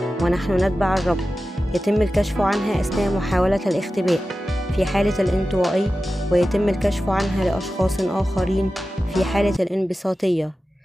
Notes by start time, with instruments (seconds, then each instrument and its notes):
Already playing: fm bass B2, synth keys B3 C#4 E4 F#4 D#5 E5 F#5 G#5, ambient pad E4 C#5 A5, clean electric guitar A4 C#5
0.02 synth keys E4 A4
0.18 fm bass F#1, synth keys F#3 G#3 B3 C#4 E4, ambient pad B4 G#5, kick, closed hi-hat
0.58 kick, closed hi-hat
0.97 clap, closed hi-hat
1.19 cross-stick
1.37 open hi-hat
1.58 fm bass E1, kick
1.75 closed hi-hat
1.96 kick
2.14 fm bass G#1, kick, closed hi-hat
2.35 synth keys B3 E4
2.53 fm bass F#1, synth keys C#4 F#4, clap, closed hi-hat
2.74 fm bass F#1, synth keys F#4 B4, kick
2.90 fm bass E1, synth keys F#3 A3 B3 D4 E4, ambient pad F#4 D5 F#5, open hi-hat
3.31 kick, closed hi-hat
3.71 closed hi-hat
4.09 clap, closed hi-hat
4.30 clean electric guitar G#4 B4, cross-stick
4.48 fm bass F#1, clean electric guitar B4 D5, kick, open hi-hat
4.69 fm bass F#1, kick
4.87 clean electric guitar A4 C#5, closed hi-hat
5.08 clean electric guitar G#4 B4
5.26 fm bass F#1, kick, closed hi-hat
5.65 clap, closed hi-hat
5.86 fm bass G#1, kick
6.04 fm bass G#1, open hi-hat
6.41 fm bass A1, synth keys G3 A3 B3 D4 D#4, ambient pad G4 B5, kick, closed hi-hat
6.51 synth keys E4
6.82 kick, closed hi-hat
7.21 clap, closed hi-hat
7.42 cross-stick
7.60 fm bass G1, open hi-hat
7.81 fm bass G1, kick
7.99 closed hi-hat
8.20 kick
8.38 fm bass B1, kick, closed hi-hat
8.77 fm bass A1, clap, closed hi-hat
8.98 fm bass A1, kick
9.14 fm bass B1, ambient pad E3 C#5 A5, synth keys F#3 A3 B3 C#4 D#4, open hi-hat
9.24 synth keys E4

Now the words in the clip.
ونحن نتبع الرب. يتم الكشف عنها أثناء محاولة الاختباء. في حالة الانطوائي ويتم الكشف عنها لأشخاص آخرين في حالة الانبساطية.